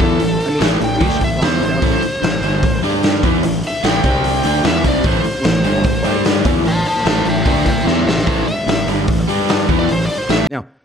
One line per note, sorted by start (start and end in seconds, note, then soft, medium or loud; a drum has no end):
0.00 0.19 E2 medium
0.00 0.19 E3 medium
0.00 0.20 B3 medium
0.00 0.20 E4 medium
0.00 0.60 A4 loud
0.00 kick loud
0.00 open hi-hat soft
0.20 0.39 A1 medium
0.20 0.36 A2 medium
0.20 0.36 E3 medium
0.20 open hi-hat medium
0.40 open hi-hat soft
0.59 0.79 A1 medium
0.59 0.79 A2 medium
0.59 0.79 E3 medium
0.59 0.80 A3 medium
0.59 snare loud
0.59 open hi-hat medium
0.80 0.99 A1 medium
0.80 0.97 A2 medium
0.80 0.97 E3 medium
0.80 1.22 G5 medium
0.80 open hi-hat medium
1.00 1.20 D2 loud
1.00 1.20 D3 medium
1.00 1.21 A3 medium
1.00 1.21 D4 medium
1.00 kick loud
1.00 open hi-hat medium
1.21 1.40 A1 medium
1.21 1.37 A2 medium
1.21 1.38 E3 medium
1.21 1.42 E5 medium
1.21 kick medium
1.21 open hi-hat medium
1.41 1.60 E2 medium
1.41 1.62 E3 medium
1.41 1.62 B3 medium
1.41 1.62 E4 medium
1.41 1.62 C5 medium
1.41 snare loud
1.41 open hi-hat medium
1.61 1.80 A1 medium
1.61 1.78 A2 medium
1.61 1.78 E3 medium
1.61 2.81 C5 medium
1.61 open hi-hat medium
1.82 2.01 A1 medium
1.82 2.01 A2 medium
1.82 2.02 E3 medium
1.82 2.02 A3 loud
1.82 kick loud
1.82 open hi-hat medium
2.02 muted fingered electric bass stroke soft
2.02 muted overdriven electric guitar stroke medium
2.02 open hi-hat medium
2.22 2.41 A1 medium
2.22 2.39 A2 medium
2.22 2.39 E3 medium
2.22 snare loud
2.22 open hi-hat medium
2.42 2.61 G1 medium
2.42 2.62 G2 medium
2.42 2.63 D3 loud
2.42 2.63 G3 medium
2.42 open hi-hat medium
2.63 2.81 A1 medium
2.63 2.79 A2 medium
2.63 2.79 E3 medium
2.63 kick loud
2.63 open hi-hat medium
2.82 3.20 G2 medium
2.82 3.22 G3 medium
2.82 3.23 D4 loud
2.82 3.23 G4 loud
2.82 open hi-hat medium
3.03 snare loud
3.03 open hi-hat medium
3.23 3.42 E2 medium
3.23 3.43 E3 medium
3.23 3.43 B3 medium
3.23 3.44 E4 medium
3.23 kick loud
3.23 open hi-hat medium
3.43 3.62 A1 medium
3.43 3.59 A2 medium
3.43 3.60 E3 medium
3.43 open hi-hat medium
3.63 3.87 E5 medium
3.63 open hi-hat medium
3.84 4.02 A1 medium
3.84 4.03 A2 loud
3.84 4.03 E3 medium
3.84 4.04 A3 loud
3.84 4.63 G5 medium
3.84 snare loud
3.84 open hi-hat medium
4.04 4.41 C2 medium
4.04 4.44 C3 medium
4.04 4.44 G3 medium
4.04 4.44 C4 loud
4.04 kick loud
4.04 open hi-hat medium
4.24 open hi-hat medium
4.43 4.63 D2 medium
4.43 4.63 D3 medium
4.43 4.64 A3 loud
4.43 4.64 D4 loud
4.43 open hi-hat medium
4.63 4.83 E2 medium
4.63 4.83 E3 medium
4.63 4.84 B3 medium
4.63 4.84 E4 medium
4.63 4.85 E5 medium
4.63 snare loud
4.63 open hi-hat medium
4.84 5.03 C2 loud
4.84 5.04 C3 medium
4.84 5.04 G3 medium
4.84 5.04 C4 medium
4.84 5.06 D5 loud
4.84 kick medium
4.84 open hi-hat medium
5.04 5.23 A1 medium
5.04 5.23 A2 loud
5.04 5.24 E3 loud
5.04 5.25 A3 medium
5.04 6.23 C5 loud
5.04 kick loud
5.04 open hi-hat medium
5.24 muted fingered electric bass stroke soft
5.24 muted overdriven electric guitar stroke medium
5.24 open hi-hat medium
5.44 5.63 A1 medium
5.44 5.61 A2 medium
5.44 5.61 E3 medium
5.44 snare loud
5.44 open hi-hat medium
5.64 5.83 G1 medium
5.64 5.84 G2 medium
5.64 5.84 D3 medium
5.64 5.84 G3 loud
5.64 open hi-hat medium
5.84 6.03 A1 medium
5.84 6.01 A2 medium
5.84 6.01 E3 medium
5.84 kick loud
5.84 open hi-hat medium
6.04 6.42 G2 medium
6.04 6.44 G3 medium
6.04 6.44 D4 loud
6.04 6.45 G4 loud
6.04 open hi-hat medium
6.25 snare loud
6.25 open hi-hat medium
6.45 6.64 E2 medium
6.45 6.63 E3 medium
6.45 6.64 B3 medium
6.45 6.65 E4 loud
6.45 kick loud
6.45 open hi-hat medium
6.64 6.84 A1 medium
6.64 6.81 A2 medium
6.64 6.81 E3 medium
6.64 6.86 C5 medium
6.64 6.86 A5 medium
6.64 open hi-hat medium
6.85 7.05 C5 medium
6.85 7.06 A5 medium
6.85 open hi-hat medium
7.05 7.24 A1 medium
7.05 7.24 A2 medium
7.05 7.24 E3 loud
7.05 7.25 A3 loud
7.05 7.25 C5 medium
7.05 7.26 A5 medium
7.05 snare loud
7.05 open hi-hat medium
7.25 7.44 A1 medium
7.25 7.42 A2 medium
7.25 7.42 E3 medium
7.25 7.46 E5 medium
7.25 open hi-hat medium
7.30 7.47 G5 medium
7.45 7.65 D2 loud
7.45 7.65 D3 medium
7.45 7.65 A3 medium
7.45 7.65 D4 loud
7.45 7.66 E5 medium
7.45 kick loud
7.45 open hi-hat medium
7.49 7.67 G5 medium
7.65 7.85 A1 medium
7.65 7.82 A2 medium
7.65 7.82 E3 medium
7.65 7.86 E5 medium
7.65 7.87 G5 medium
7.65 kick medium
7.65 open hi-hat medium
7.84 8.05 E2 loud
7.84 8.05 E3 medium
7.84 8.05 B3 medium
7.84 8.06 E4 medium
7.84 8.06 C5 medium
7.84 8.06 E5 medium
7.84 snare medium
8.06 8.25 A1 medium
8.06 8.22 A2 medium
8.06 8.22 E3 medium
8.06 8.26 C5 medium
8.06 8.27 E5 medium
8.06 snare loud
8.18 snare medium
8.26 8.46 A1 medium
8.26 8.46 A2 medium
8.26 8.46 E3 medium
8.26 8.47 A3 loud
8.26 8.46 C5 medium
8.26 8.46 E5 medium
8.26 kick loud
8.26 open hi-hat medium
8.46 8.86 E5 medium
8.46 muted fingered electric bass stroke soft
8.46 muted overdriven electric guitar stroke medium
8.46 open hi-hat soft
8.66 8.85 A1 medium
8.66 8.83 A2 medium
8.66 8.83 E3 medium
8.66 snare loud
8.66 open hi-hat medium
8.87 9.06 G1 medium
8.87 9.07 G2 medium
8.87 9.07 D3 loud
8.87 9.08 G3 loud
8.87 open hi-hat medium
9.08 9.27 A1 medium
9.08 9.24 A2 medium
9.08 9.24 E3 medium
9.08 kick loud
9.08 open hi-hat medium
9.28 9.65 G2 medium
9.28 9.68 G3 loud
9.28 9.68 D4 medium
9.28 9.68 G4 loud
9.28 open hi-hat medium
9.49 snare loud
9.49 open hi-hat medium
9.68 9.87 E2 medium
9.68 9.88 E3 medium
9.68 9.88 B3 loud
9.68 9.88 E4 loud
9.68 kick loud
9.68 open hi-hat medium
9.79 9.90 D5 loud
9.89 10.08 A1 medium
9.89 10.05 A2 medium
9.89 10.05 E3 medium
9.89 10.03 C5 loud
9.89 open hi-hat medium
10.06 10.18 D5 medium
10.06 open hi-hat soft
10.18 10.30 C5 medium
10.29 10.47 A1 medium
10.29 10.47 A2 medium
10.29 10.47 E3 loud
10.29 10.47 A3 loud
10.29 10.47 E5 medium
10.29 snare loud
10.29 open hi-hat medium